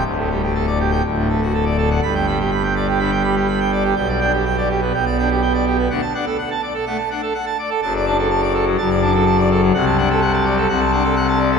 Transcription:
<<
  \new Staff \with { instrumentName = "Pipe organ" } { \time 4/4 \key g \major \tempo 4 = 124 r4. r16 g''16 r4. r16 fis''16 | b''16 g''16 b''16 g'16 b''16 g''16 d''16 g'16 b''16 g''16 b''16 g'16 b''16 g''16 d''16 g'16 | g''16 d''16 g''16 g'16 g''16 d''16 g'16 b16 g''16 d''16 g''16 g'16 g''16 d''16 g'16 b16 | fis''16 a''16 fis''16 a'16 fis''16 a''16 d''16 a'16 fis''16 a''16 fis''16 a'16 fis''16 a''16 d''16 a'16 |
a''16 d''16 a''16 a'16 a''16 d''16 a'16 fis16 a''16 d''16 a''16 a'16 a''16 d''16 a'16 fis16 | fis''16 a''16 fis''16 a'16 fis''16 a''16 d''16 a'16 fis''16 a''16 fis''16 a'16 fis''16 a''16 d''16 a'16 | }
  \new Staff \with { instrumentName = "Pipe organ" } { \clef bass \time 4/4 \key g \major << { d,16 a,16 g16 g'16 a'16 d''16 g'16 r16 d,16 a,16 a16 fis'16 a'16 d''16 a'16 r16 | g,8 g16 r4 r16 d16 r16 g16 r4 r16 | b,8 d'16 r4 r16 b,8 d'16 r4 r16 | d16 r16 d'16 r4 r16 a16 r16 d'16 r4 r16 |
fis,8 d'16 r4 r16 fis,8 d'16 r4 r16 | c8 d'16 r4 r16 c8 d'16 r4 r16 | } \\ { d,,2 d,,2 | g,,1 | b,,2 b,,2 | d,16 r2. r8. |
fis,,2 fis,,2 | c,2 c,2 | } >> }
>>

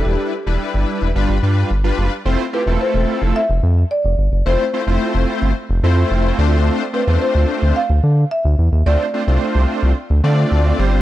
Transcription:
<<
  \new Staff \with { instrumentName = "Marimba" } { \time 4/4 \key d \dorian \tempo 4 = 109 g'2 r2 | r8 b'8 c''4 e''4 d''4 | c''2 r2 | r8 b'8 c''4 f''4 e''4 |
d''2 r2 | }
  \new Staff \with { instrumentName = "Analog polysynth" } { \time 4/4 \key d \dorian <g d' e' b'>8 r16 <g d' e' b'>4~ <g d' e' b'>16 <g d' f' b'>8 <g d' f' b'>8 r16 <g d' f' b'>8 r16 | <a c' e' f' c''>16 r16 <a c' e' f' g'>16 <a c' e' f' a'>4~ <a c' e' f' a'>16 r2 | <a c' e' f' c''>16 r16 <a c' e' f' c''>16 <a c' e' f' c''>4~ <a c' e' f' c''>16 r8 <a c' e' f' c''>4 <a c' d' f' c''>8~ | <a c' d' f' c''>16 r16 <a c' d' f' c''>16 <a c' d' f' c''>4~ <a c' d' f' c''>16 r2 |
<a c' d' f' c''>16 r16 <a c' d' f' c''>16 <a c' d' f' c''>4~ <a c' d' f' c''>16 r8 <a c' d' f' d''>4 <g c' d' f' c''>8 | }
  \new Staff \with { instrumentName = "Analog synth bass" } { \clef bass \time 4/4 \key d \dorian e,,16 r8 e,,16 r16 g,,16 r16 e,,16 g,,16 g,,16 g,8 g,,8 fis,,16 r16 | f,,16 r8 e,,16 r16 e,,16 r16 f,,16 r16 f,,16 f,8 r16 f,,16 g,,16 fis,,16 | f,,16 r8 f,,16 r16 f,,16 r16 g,,16 r16 f,,16 f,8 f,,8 d,8~ | d,16 r8 e,16 r16 d,16 r16 d,16 r16 d,16 d8 r16 d,16 e,16 ees,16 |
d,16 r8 c,16 r16 c,16 r16 c,16 r16 d,16 d8 d,8 g,,8 | }
>>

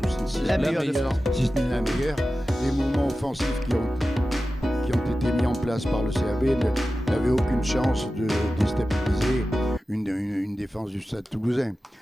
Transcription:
<<
  \new Staff \with { instrumentName = "Synth pluck" } { \time 4/4 \key b \major \tempo 4 = 98 r8. dis''16 r8 cis''16 r16 b'16 r16 cis''16 r8. dis''16 r16 | r1 | r1 | r1 | }
  \new Staff \with { instrumentName = "Nylon-string guitar" } { \time 4/4 \key b \major r8 <e' fis' b'>8 r8 <e' fis' b'>8 r8 <e' fis' b'>8 r8 <e' fis' b'>8 | r8 <cis' dis' b'>8 r8 <cis' dis' b'>8 r8 <cis' dis' b'>8 r8 <cis' dis' b'>8 | r8 <cis' dis' b'>8 r8 <cis' dis' b'>8 r8 <cis' dis' b'>8 r8 <cis' dis' b'>8 | r8 <dis' fis' b'>8 r8 <dis' fis' b'>8 r8 <dis' fis' b'>8 r8 <dis' fis' b'>8 | }
  \new Staff \with { instrumentName = "Grand piano" } { \time 4/4 \key b \major <fis b e' fis'>16 r8 <fis b e' fis'>16 r4 <fis b e' fis'>16 r8 <fis b e' fis'>16 r8 <fis b e' fis'>16 r16 | <b cis' dis' fis'>16 r8 <b cis' dis' fis'>16 r4 <b cis' dis' fis'>16 r8 <b cis' dis' fis'>16 r8 <b cis' dis' fis'>16 r16 | <b cis' dis' fis'>16 r8 <b cis' dis' fis'>16 r4 <b cis' dis' fis'>16 r8 <b cis' dis' fis'>16 r8 <b cis' dis' fis'>16 r16 | <gis b dis' fis'>16 r8 <gis b dis' fis'>16 r4 <gis b dis' fis'>16 r8 <gis b dis' fis'>16 r8 <gis b dis' fis'>16 r16 | }
  \new Staff \with { instrumentName = "Ambient pad" } { \time 4/4 \key b \major << { r1 | <dis fis'>1~ | <dis fis'>1~ | <dis fis'>1 | } \\ { r1 | <b cis'>1~ | <b cis'>1 | <gis b>1 | } >> }
  \new Staff \with { instrumentName = "808-style bass" } { \clef bass \time 4/4 \key b \major e,,8. fis,,16 r8 b,,8 fis,,8. e,,8. fis,,8 | b,,8. cis,16 r8 fis,,8 b,,8. gis,,8. ais,,8 | b,,8. cis,16 r8 fis,,8 b,,8. ais,,8. b,,8 | gis,,8. ais,,16 r8 dis,8 b,,8. gis,,8. ais,,8 | }
  \new DrumStaff \with { instrumentName = "Drums" } \drummode { \time 4/4 <hh bd>16 hh16 hh16 bd16 hh16 hh16 hh16 bd16 <hh bd>16 hh16 hh8 <hh sn>16 hh16 <hh bd>8 | <cymc hh bd>8. bd16 hh8 sn8 <hh bd>8 <bd sn>16 bd16 <hh sn>4 | <hh bd>8. bd16 hh4 <hh bd>8. bd16 <hh sn>8 bd8 | <hh bd>8. bd16 hh8 sn8 <hh bd>8 <bd sn>16 bd16 <hh sn>4 | }
>>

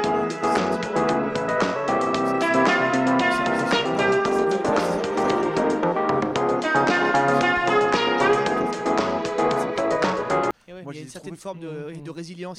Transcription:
<<
  \new Staff \with { instrumentName = "Sitar" } { \time 4/4 \key ges \lydian \tempo 4 = 114 aes'4. r2 r8 | r8 e'8 f'4 f'4 bes'8 g'8~ | g'4. r2 r8 | r8 ees'8 f'4 f'8 aes'8 bes'8 aes'8~ |
aes'4. r2 r8 | }
  \new Staff \with { instrumentName = "Tine electric piano" } { \time 4/4 \key ges \lydian r2 r8 <aes' ces''>16 <ces'' ees''>8 <a' des''>8 r16 | r1 | r1 | r1 |
r2 r8 <des'' fes''>16 <ces'' ees''>16 <a' des''>16 <aes' ces''>8 r16 | }
  \new Staff \with { instrumentName = "Tine electric piano" } { \time 4/4 \key ges \lydian <fes a ces' aes'>8 r16 <fes a ces' aes'>8 r8 <fes a ces' aes'>8 r4 r16 <e bes c' g'>8~ | <e bes c' g'>8 r16 <e bes c' g'>8 r8 <e bes c' e'>8 r16 <e bes c' bes'>8 r16 <e bes c' g'>8 r16 | <ees aes bes g'>8 r16 <ees aes bes d'>8 r8 <ees aes bes g'>8 r16 <ees aes bes ees'>8 r16 <ees aes bes g'>8 r16 | <f ces' des' aes'>8 r16 <f ces' des' aes'>8 r8 <f ces' des' aes'>8 r16 <f ces' des' aes'>8 r16 <f ces' des' aes'>8 r16 |
<fes a ces' aes'>8 r16 <fes a ces' aes'>8 r8 <fes a ces' aes'>8 r4 r16 <ges des' f' aes'>8 | }
  \new Staff \with { instrumentName = "String section" } { \time 4/4 \key ges \lydian <ges a aes' ces'' fes''>2.~ <ges a aes' ces'' fes''>8 <c g bes>8~ | <c g bes>1 | <ees f aes g' bes'>1 | <des aes ces' f'>1 |
<ges a fes' aes' ces''>2.~ <ges a fes' aes' ces''>8 <ees ges des' f'>8 | }
  \new Staff \with { instrumentName = "Analog synth bass" } { \clef bass \time 4/4 \key ges \lydian ges,,8 r16 ges,,16 ges,8 r16 ees,16 des,8 a,,8 ges,16 r16 c,16 g,,16 | c,8 r16 c16 r16 c,16 c8. r16 c,8 r8 c,8 | f,,8 r16 f,,16 f,8 r16 c,16 bes,,8 f,,8 f,16 r16 des,16 aes,,16 | des,8 r16 des16 r16 des,16 des8. r16 des,8 r8 des,8 |
ges,,8 r16 ges,,16 ges,8 r16 ees,16 des,8 a,,8 ges,16 r16 ees,16 bes,,16 | }
  \new DrumStaff \with { instrumentName = "Drums" } \drummode { \time 4/4 <hh bd>8 hh16 hh16 <hc sn>8 <hh bd>16 hh16 <hh bd>8 <hh bd>16 hh16 <hc sn>8 hh16 hh16 | <hh bd>8 hh16 hh16 <hc sn>8 hh16 hh16 <hh bd>8 <hh bd>16 hh16 <hc sn>16 hh16 hh16 hh16 | <hh bd>16 hh16 hh16 hh16 <hc sn>8 <hh bd>16 hh16 <hh bd>16 hh16 <hh bd>16 hh16 tommh8 toml16 tomfh16 | <hh bd>16 hh16 hh16 hh16 <hc sn>8 hh16 hh16 <hh bd>8 <hh bd>16 hh16 <hc sn>8 hh16 hh16 |
<hh bd>8 hh16 hh16 <hc sn>8 <hh bd>16 hh16 <hh bd>8 <hh bd>16 hh16 <hc sn>16 hh16 hh16 hh16 | }
>>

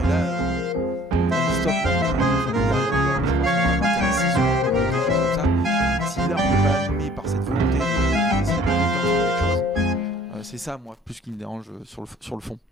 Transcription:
<<
  \new Staff \with { instrumentName = "Bandoneon" } { \time 3/4 \key f \minor \tempo 4 = 167 <c'' f''>2 r4 | r8 <c'' e''>4 <e'' g''>8 <c'' f''>8 <c'' e''>8 | <aes' c''>8. <aes' c''>16 <f' bes'>8 <aes' c''>8 <aes' des''>8. r16 | r8 <des'' f''>4 <f'' aes''>8 <des'' g''>8 <des'' f''>8 |
<g' c''>8. <aes' c''>16 <g' bes'>8 <aes' c''>8 <c'' e''>8. r16 | r8 <f'' aes''>4 <c'' e''>8 <c'' f''>8 <d'' g''>8~ | <d'' g''>4 r2 | r8 <c'' e''>4 <f'' aes''>8 <e'' g''>8 <c'' e''>8 |
<c'' f''>2~ <c'' f''>8 r8 | aes''8 r2 r8 | }
  \new Staff \with { instrumentName = "Vibraphone" } { \time 3/4 \key f \minor r4 aes'8 bes'8 c''4 | r2. | r2. | r2. |
r8 c''16 bes'16 c''8. des''16 c''4~ | c''16 r2 r8. | r2. | r2. |
r4 aes'8 bes'8 c''4 | c''8 r2 r8 | }
  \new Staff \with { instrumentName = "Upright piano" } { \clef bass \time 3/4 \key f \minor <f, f aes c' aes'>8 r8 <c, c f aes c' aes'>8 r8 <f, f aes c' aes'>8 r8 | <f, f aes c' aes'>8 r8 <c, c f aes c' aes'>8 r8 <f, f aes c' aes'>8 r32 bes,,32 b,,32 c,32 | <des, des f aes des' aes'>8 r8 <aes,, aes, f aes des' aes'>8 r8 <des, des f aes des' aes'>8 r32 bes,,32 b,,32 c,32 | <des, des f bes f'>8 r8 <des, des f bes f'>8 r8 <des, des f bes f'>8 r8 |
<c, c e g c' g'>8 r8 <g,, g, e g c' g'>8 r8 <c, c e g c' g'>8 r8 | <f, f aes c' aes'>8 r8 <c, c f aes c' aes'>8 r8 <f, f aes c' aes'>8 r32 e,32 f,32 ges,32 | <g,, g, d g b g'>8 r8 <d, d g b g'>8 r8 <g,, g, d g b g'>8 r32 a,,32 bes,,32 b,,32 | <c, c f g c' g'>8 r8 <c, c e g c' g'>8 r8 <g,, g, e g c' g'>8 r32 d,32 ees,32 e,32 |
<f, f aes c' aes'>8 r8 <c, c f aes c' aes'>8 r8 <f, f aes c' aes'>8 r8 | <f, c' f' aes'>8 r2 r8 | }
  \new Staff \with { instrumentName = "Cello" } { \clef bass \time 3/4 \key f \minor f2 r4 | r8 e4 g8 f8 e8 | c8. c16 bes,8 c8 des8. r16 | r8 f4 aes8 g8 f8 |
c8. c16 bes,8 c8 e8. r16 | r8 aes4 e8 f8 g8~ | g4 r2 | r8 e4 aes8 g8 e8 |
f2~ f8 r8 | aes8 r2 r8 | }
  \new Staff \with { instrumentName = "Upright bass" } { \clef bass \time 3/4 \key f \minor f,16. r8 r32 c,16. r8 r32 f,16. r8 r32 | f,16. r8 r32 c,16. r8 r32 f,16. r16 bes,,32 b,,32 c,32 | des,16. r8 r32 aes,,16. r8 r32 des,16. r16 bes,,32 b,,32 c,32 | des,16. r8 r32 des,16. r8 r32 des,16. r8 r32 |
c,16. r8 r32 g,,16. r8 r32 c,16. r8 r32 | f,16. r8 r32 c,16. r8 r32 f,16. r16 e,,32 f,,32 ges,,32 | g,,16. r8 r32 d,16. r8 r32 g,,16. r16 a,,32 bes,,32 b,,32 | c,16. r8 r32 c,16. r8 r32 g,,16. r16 d,32 ees,32 e,32 |
f,16. r8 r32 c,16. r8 r32 f,16. r8 r32 | f,8 r2 r8 | }
>>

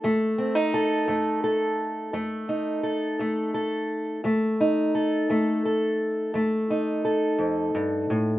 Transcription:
\new Staff \with { instrumentName = "Steel-string acoustic guitar" } { \time 12/8 \key f \mixolydian \tempo 4. = 57 << { a8 c'16 ees'16 a'8 a8 a'4 a8 ees'8 a'8 a8 a'4 | a8 ees'8 a'8 a8 a'4 a8 ees'8 a'2 | } \\ { f,4 r8 f,4 r8 f,4 r8 f,4 r8 | f,4 r8 f,4 r8 f,4 r8 f,8 g,8 a,8 | } >> }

